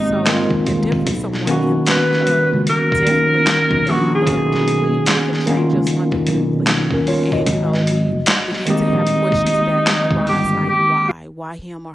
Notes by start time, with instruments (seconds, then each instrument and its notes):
Already playing: fretless electric bass G#1, tine electric piano D#3 G#3 A#3 B3 C4 G4, tenor saxophone D#4
0.26 tine electric piano D#3 G#3 A#3 C4, snare, clap, closed hi-hat
0.30 tine electric piano F4
0.50 kick
0.66 kick, closed hi-hat, high conga, low conga
0.92 kick
1.07 fretless electric bass B1, kick, closed hi-hat
1.34 snare
1.47 tine electric piano D#3 A#3 B3 C#4, closed hi-hat
1.51 tine electric piano F#4
1.86 tenor saxophone B4, snare, clap, closed hi-hat
2.12 snare, high conga
2.26 muted fretless electric bass stroke, closed hi-hat, muted conga, low conga
2.53 fretless electric bass C#2
2.67 tenor saxophone A#4, closed hi-hat, low conga
2.92 kick
3.06 tine electric piano D#3 A#3 B3 C#4, closed hi-hat, muted conga, high conga
3.11 tine electric piano D#4
3.46 snare, clap, closed hi-hat, muted conga
3.71 fretless electric bass B1, kick
3.87 fretless electric bass A#1, tenor saxophone F#4, open hi-hat, high conga, low conga
4.15 tenor saxophone G#4
4.27 fretless electric bass B1, tine electric piano D#3 A#3 B3 C#4, kick, closed hi-hat
4.31 tine electric piano F#4
4.54 snare
4.67 closed hi-hat, muted conga
5.06 snare, clap, closed hi-hat, muted conga
5.31 snare, high conga
5.46 tine electric piano D#3 A#3 B3 C#4, muted fretless electric bass stroke, closed hi-hat, low conga
5.50 tine electric piano D#4
5.57 tine electric piano F4
5.73 fretless electric bass C#2
5.86 closed hi-hat, muted conga, low conga
6.12 muted fretless electric bass stroke, kick
6.27 fretless electric bass B1, closed hi-hat, muted conga, high conga
6.67 snare, clap, closed hi-hat
6.91 tine electric piano C#4 A#4, kick
7.07 tine electric piano F4 C#5, open hi-hat, muted conga, high conga, low conga
7.32 tine electric piano F#4 D#5, kick
7.46 fretless electric bass G#1, kick, closed hi-hat, muted conga
7.73 snare
7.87 closed hi-hat, muted conga
8.26 snare, clap, closed hi-hat, muted conga
8.52 snare, high conga
8.65 tine electric piano D#3 G#3 A#3 C4, muted fretless electric bass stroke, closed hi-hat, muted conga, low conga
8.70 tenor saxophone D#4, tine electric piano G4
8.93 fretless electric bass A#1
9.06 closed hi-hat, low conga
9.32 kick
9.47 closed hi-hat, high conga
9.87 snare, clap, closed hi-hat
10.11 fretless electric bass G#1, kick
10.27 fretless electric bass G1, tenor saxophone G4, open hi-hat, high conga, low conga
10.69 tenor saxophone G4